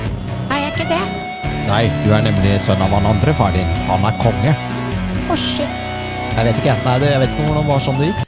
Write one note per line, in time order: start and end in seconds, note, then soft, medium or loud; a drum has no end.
0.04 0.27 B0 medium
0.04 0.25 B1 medium
0.04 kick loud
0.04 crash medium
0.26 0.71 B0 medium
0.26 0.64 B1 medium
0.51 0.74 E5 loud
0.51 crash medium
0.74 1.18 B0 medium
0.74 1.11 B1 medium
0.74 1.65 F#5 loud
0.98 snare loud
0.98 crash medium
1.43 2.33 D1 loud
1.43 2.35 D2 loud
1.43 2.35 D3 loud
1.43 kick loud
1.43 crash medium
1.68 2.80 E5 loud
1.90 crash loud
2.36 2.80 B0 loud
2.36 2.81 B1 medium
2.36 2.81 B2 loud
2.36 kick loud
2.36 crash medium
2.81 3.71 E1 medium
2.81 3.74 E2 medium
2.81 3.74 E3 loud
2.81 4.64 F#5 loud
2.81 snare loud
2.81 crash medium
3.29 crash medium
3.74 3.97 B0 medium
3.74 3.96 B1 loud
3.74 3.97 B2 loud
3.74 kick loud
3.74 crash loud
3.97 4.20 B0 medium
3.97 4.21 B1 medium
4.22 4.88 B1 loud
4.22 4.90 B2 loud
4.22 4.90 B3 loud
4.22 kick loud
4.22 crash medium
4.69 snare loud
4.69 crash medium
4.91 5.13 F#1 medium
4.91 5.13 F#2 medium
4.91 5.13 F#3 medium
4.91 kick loud
5.13 6.27 B0 medium
5.13 6.29 B1 loud
5.13 6.29 B2 loud
5.13 kick loud
5.13 crash medium
5.61 6.52 F#5 medium
5.61 crash medium
6.07 crash medium
6.31 6.52 A1 medium
6.31 6.53 A2 medium
6.31 6.53 A3 loud
6.31 kick loud
6.53 6.97 B0 medium
6.53 6.99 B1 loud
6.53 7.00 B2 loud
6.53 6.99 E5 loud
6.53 snare loud
6.53 crash medium
7.00 7.22 B0 medium
7.00 7.22 B1 medium
7.00 7.47 F#5 medium
7.00 crash medium
7.22 7.46 A1 loud
7.22 7.45 A2 medium
7.22 7.45 A3 loud
7.22 kick loud
7.47 7.69 B0 medium
7.47 7.68 B1 medium
7.47 7.93 F#5 loud
7.47 kick loud
7.47 crash medium
7.69 8.13 B0 medium
7.69 8.07 B1 medium
7.94 8.23 A5 medium
7.94 crash medium
8.16 8.23 B0 medium
8.16 8.23 B1 medium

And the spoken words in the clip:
Er jeg ikke det? Nei, du er nemlig sønn av han andre far din. Han er konge. Å, shit. Jeg vet ikke, Nei, jeg vet ikke om det var sånn det gikk.